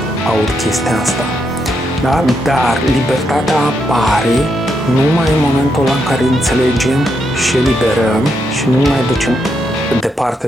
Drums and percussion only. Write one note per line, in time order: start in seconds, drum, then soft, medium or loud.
0.48 kick loud
0.48 open hi-hat medium
1.08 snare loud
1.08 open hi-hat soft
1.68 kick medium
1.68 open hi-hat soft
1.98 kick medium
2.13 kick medium
2.28 snare loud
2.28 open hi-hat medium
2.88 kick loud
2.88 open hi-hat medium
3.48 snare loud
3.48 open hi-hat soft
4.07 kick loud
4.07 open hi-hat medium
4.37 kick medium
4.67 snare loud
4.67 open hi-hat medium
5.27 kick loud
5.27 open hi-hat medium
5.87 snare medium
5.87 open hi-hat medium
6.46 kick loud
6.46 open hi-hat medium
6.76 kick medium
7.06 snare loud
7.06 open hi-hat medium
7.66 kick loud
7.66 open hi-hat medium
8.25 snare loud
8.25 open hi-hat medium
8.86 kick loud
8.86 open hi-hat medium
9.16 kick medium
9.45 snare loud
9.45 open hi-hat medium
9.76 snare soft